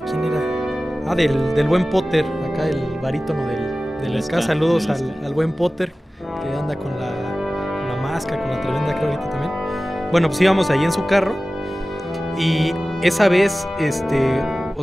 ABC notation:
X:1
M:3/4
L:1/8
Q:1/4=62
K:G
V:1 name="Trumpet section"
d2 d2 c2 | d2 d3 z | B4 c2 | B6- |
B6 |]
V:2 name="Flugelhorn"
F z A2 G2 | G2 F3 z | G4 A2- | A2 G4- |
G3 z F2 |]
V:3 name="Trombone section"
A,2 A,2 G,2 | A,2 A,3 z | E, F, G,2 A,2 | B,2 D3 z |
E, F, G,2 A,2 |]
V:4 name="Trombone" clef=bass
B,2 A,2 C G, | A,4- A, z | D,6- | D,6 |
E,3 z F,2 |]
V:5 name="Tuba" clef=bass
D,,4 E,,2 | D,,4- D,, z | G,,,4 F,,,2 | G,,,6 |
E,,3 z ^D,,2 |]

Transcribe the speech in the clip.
quién era? Ah, del, del buen Potter. Acá el barítono del, del ska, Saludos del al, al buen Potter. Que anda con la, con la máscara, con la tremenda, creo ahorita también. Bueno, pues íbamos ahí en su carro. Y esa vez, este. O